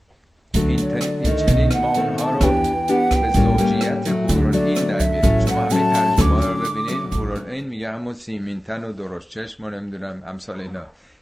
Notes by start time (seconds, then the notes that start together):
0.54 D2 D3 F#3 A3, kick, closed hi-hat
0.78 D5, closed hi-hat
1.01 cross-stick, closed hi-hat
1.24 D#3 A3 D#5, kick, closed hi-hat
1.48 B1 B2, kick, closed hi-hat
1.71 F#5, cross-stick, closed hi-hat
1.94 D#3 A3 C4, closed hi-hat
2.18 A5, closed hi-hat
2.41 E2 E3 B3 D4 G4 G5, kick, cross-stick, closed hi-hat
2.64 closed hi-hat
2.88 B3 D4 G4 F#5, closed hi-hat
3.11 kick, cross-stick, closed hi-hat
3.15 G5
3.34 A1 A2 G3 A#3 C#4, kick, closed hi-hat
3.58 G3 A#3 C#4, closed hi-hat
3.81 cross-stick, closed hi-hat
4.05 F#3 A3, closed hi-hat
4.29 D2 D3, kick, closed hi-hat, shaker
4.52 F#3 A3 D5, closed hi-hat, shaker
4.75 cross-stick, closed hi-hat, shaker
5.00 E5, kick, closed hi-hat, shaker
5.22 A1 A2 F#3 A3 C#4, kick, closed hi-hat, shaker
5.46 F#5, cross-stick, closed hi-hat, shaker
5.70 F#3 A3 C#4 A5, closed hi-hat, shaker
5.94 closed hi-hat, shaker
6.17 D2 D3 F#3 A3 C#4 D6, kick, cross-stick, closed hi-hat, shaker
6.41 closed hi-hat, shaker
6.65 closed hi-hat, shaker
6.88 F#3 A3 C#4, cross-stick, closed hi-hat, shaker
7.11 A1 A2, kick, closed hi-hat, shaker
7.35 F#3 A3 C#4, closed hi-hat, shaker
7.58 cross-stick, closed hi-hat
7.82 closed hi-hat, shaker